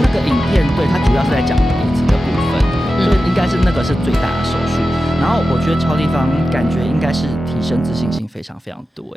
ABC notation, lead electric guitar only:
X:1
M:4/4
L:1/16
Q:1/4=117
K:E
V:1 name="Lead electric guitar"
z2 c B3 B2 G2 F4 z2 | z2 c B d2 e8 z2 | e16- | e16 |]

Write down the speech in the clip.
那个影片对他主要是在讲鼻子的部分，嗯、所以应该是那个是最大的手术。然后我觉得超立方感觉应该是提升自信心非常非常多。